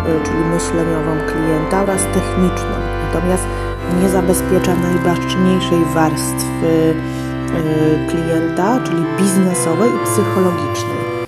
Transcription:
<<
  \new Staff \with { instrumentName = "Pipe organ" } { \time 4/4 \key c \major \tempo 4 = 65 a'4. c''8 d''4 b'4 | b'4 c''2 r4 | g'4. a'16 c''16 b'16 c''16 d''4. | }
  \new Staff \with { instrumentName = "Pipe organ" } { \clef bass \time 4/4 \key c \major << { <fis,, fis, a c' d'>2 <g,, g, g b f'>2 | <c, c g c' e'>1 | e'2 f'2 | } \\ { r1 | r1 | c8 e8 d8 c8 b,8 a,8 g,8 b,8 | } >> }
>>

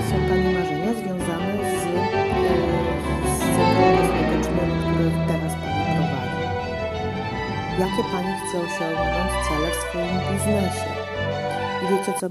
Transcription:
<<
  \new Staff \with { instrumentName = "Violin section" } { \time 3/4 \key d \mixolydian \tempo 4 = 163 fis''2~ fis''8 r8 | d''4 d''4 e''4 | d''4 b'4 a'4 | \key e \minor c''4 cis''4 dis''4 |
e''2 e''8 fis''8 | g''8 e''8 fis''8 g''8 fis''8 e''8 | e''8 fis''8 g''16 a''16 b''8 g''8 a''8 | b''8 g''8 a''8 b''8 a''8 g''8 |
g''8 a''8 b''16 c'''16 d'''8 d''8 e''8 | \key g \major fis''8 d''8 e''8 fis''8 e''8 d''8 | d''8 fis''8 g''16 a''16 b''8 g''8 r8 | }
  \new Staff \with { instrumentName = "Violin section" } { \time 3/4 \key d \mixolydian fis'2~ fis'8 r8 | d'8 g'8 fis'8 g'8 a'8 g'8 | fis'8 e'8 d'4 e'8 fis'8 | \key e \minor e'8 a'8 fis'8 g'8 fis'8 dis'8 |
e'2 e''8 fis''8 | g''8 e''8 fis''8 g''8 fis''8 e''8 | e''8 fis''8 g''16 a''16 b''8 g''8 a''8 | b''8 g''8 a''8 b''8 a''8 g''8 |
g''8 a''8 b''16 c'''16 d'''8 d''8 e''8 | \key g \major fis''8 d''8 e''8 fis''8 e''8 d''8 | d''8 fis''8 g''16 a''16 b''8 g''8 r8 | }
  \new Staff \with { instrumentName = "Viola section" } { \time 3/4 \key d \mixolydian << { r4 d'4 d'4 | b8 b8 b8 b8 b8 b8 | c'8 c'8 c'8 c'8 c'8 c'8 | \key e \minor c'4 cis'8 b8 a4 |
g2~ g8 r8 | b'2. | a'2. | g'2 d''4~ |
d''2 b'4 | \key g \major a'2. | b'2. | } \\ { r4 a4 a4 | g8 g8 g8 g8 g8 g8 | fis8 fis8 fis8 fis8 fis8 fis8 | fis4 e4 dis4 |
e2~ e8 r8 | r2. | r2. | r2. |
r2. | r2. | r2. | } >> }
  \new Staff \with { instrumentName = "Cello section" } { \clef bass \time 3/4 \key d \mixolydian d,4 r2 | g,8 g,8 g,8 g,8 g,8 g,8 | d,8 d,8 d,8 d,8 d,8 d,8 | \key e \minor a,4 ais,4 b,4 |
e,2~ e,8 r8 | g,8 e,8 fis,8 g,8 fis,8 e,8 | e,8 fis,8 g,16 a,16 b,8 g,8 a,8 | g,4 r2 |
b,4 r2 | \key g \major fis,4 r2 | g,4 r2 | }
  \new Staff \with { instrumentName = "Double bass section" } { \clef bass \time 3/4 \key d \mixolydian d,4 r2 | g,,8 g,,8 g,,8 g,,8 g,,8 g,,8 | d,8 d,8 d,8 d,8 d,8 d,8 | \key e \minor a,,4 ais,,4 b,,4 |
e,,2~ e,,8 r8 | g,,8 e,,8 fis,,8 g,,8 fis,,8 e,,8 | e,,8 fis,,8 g,,16 r16 b,,8 g,,8 a,,8 | g,,4 r2 |
b,,4 r2 | \key g \major fis,,4 r2 | g,,4 r2 | }
>>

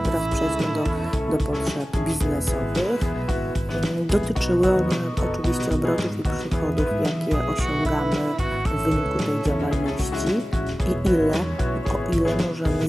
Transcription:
<<
  \new Staff \with { instrumentName = "Tenor saxophone" } { \time 4/4 \key e \major \tempo 4 = 112 e'2~ e'8 r4. | r1 | r1 | r4. gis'8 fis'8 e'4 fis'8 |
a'4. r2 r8 | r1 | }
  \new Staff \with { instrumentName = "Grand piano" } { \time 4/4 \key e \major << { r2 r8 e''8 gis''8 a''8 | r1 | r1 | r1 |
r1 | r1 | } \\ { <cis' e' a'>16 r16 <cis' e' gis'>8 r8 <cis' e' a'>16 r16 <cis' e' a'>8 r16 <cis' e' a'>8 r16 <cis' e' gis'>16 r16 | <b e' gis'>16 r16 <b e' gis'>8 r8 <b e' gis'>16 r16 <b e' fis'>8 r16 <b e' b'>8 r16 <b e' gis'>16 r16 | <b dis' fis'>16 r16 <b dis' fis'>8 r8 <b dis' a'>16 r16 <b dis' fis'>8 r16 <b dis' gis'>8 r16 <b dis' fis'>16 r16 | <b e' gis'>16 r16 <b e' b'>8 r8 <b e' gis'>16 r16 <b e' gis'>8 r16 <b e' b'>8 r16 <b e' fis'>16 r16 |
<cis' e' a'>16 r16 <cis' e' b'>8 r8 <cis' e' a'>16 r16 <cis' e' gis'>8 r16 <cis' e' fis'>8 r16 <cis' e' fis'>16 r16 | <b e' gis'>16 r16 <b e' fis'>8 r8 <b e' fis'>16 r16 <b e' gis'>8 r16 <b e' gis'>8 r16 <b e' gis'>16 r16 | } >> }
  \new Staff \with { instrumentName = "Horn section" } { \time 4/4 \key e \major <e a cis' a'>2.~ <e a cis' a'>8 r8 | <gis b e' b'>2.~ <gis b e' b'>8 r8 | <b dis' fis' dis''>2.~ <b dis' fis' dis''>8 r8 | <b e' gis' e''>2.~ <b e' gis' e''>8 r8 |
<cis' e' cis''>2.~ <cis' e' cis''>8 r8 | <gis cis' e' cis''>2.~ <gis cis' e' cis''>8 r8 | }
  \new Staff \with { instrumentName = "Hollow-body jazz guitar" } { \time 4/4 \key e \major r1 | r1 | r1 | r1 |
r4. r16 <gis e'>16 <b gis'>16 <cis' a'>16 <a fis'>16 <gis e'>4~ <gis e'>16 | r1 | }
  \new Staff \with { instrumentName = "Fingered electric bass" } { \clef bass \time 4/4 \key e \major a,,8. cis,16 a,8 e,8 cis,8 cis,8. r16 a,,16 dis,,16 | e,,8. gis,,8 r16 e,16 b,,16 gis,,8 gis,,8. r16 e,,16 ais,,16 | b,,8. dis,16 b,8 fis,,8 b,8 b,8 gis,8 dis,16 r16 | e,8. gis,16 e8 b,,8 b,,8 b,,8. r16 gis,,16 gis,,16 |
a,,8. cis,16 a,8 e,8 cis,8 cis,8. r16 a,,16 dis,,16 | e,,8. gis,,16 e,8 b,,8 gis,,8 gis,,8. r16 e,,16 ais,,16 | }
  \new DrumStaff \with { instrumentName = "Drums" } \drummode { \time 4/4 <hh bd>8 <hh bd>8 <hh sn>8 <hh bd>8 <hh bd>8 <hh bd>16 sn16 <hh sn>16 hh16 <hh bd>16 sn16 | <hh bd>8 <hh bd>8 <hh sn>8 <hh bd>8 <hh bd>8 <hh bd>16 sn16 <hh sn>8 <hh bd>16 hh16 | <hh bd>8 <hh bd>8 <hh sn>8 <hh bd>8 <hh bd>16 sn16 <hh bd>8 <hh sn>8 <hh bd>16 <hh sn>16 | <hh bd>8 <hh bd>8 <hh sn>8 <hh bd>8 <hh bd>8 <hh bd>8 <hh sn>8 <hh bd>8 |
<hh bd>8 <hh bd>8 <hh sn>8 <hh bd>8 <hh bd>16 sn16 <hh bd>16 sn16 <hh sn>16 hh16 <hh bd>16 <hh sn>16 | <hh bd>8 <hh bd>8 <hh sn>8 <hh bd>8 <hh bd>8 <hh bd>16 sn16 <hh sn>8 <hho bd>16 sn16 | }
>>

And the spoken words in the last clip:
teraz przejdźmy do, do potrzeb biznesowych. Mm, dotyczyły one oczywiście obrotów i przychodów, jakie osiągamy w wyniku tej działalności i ile, o ile możemy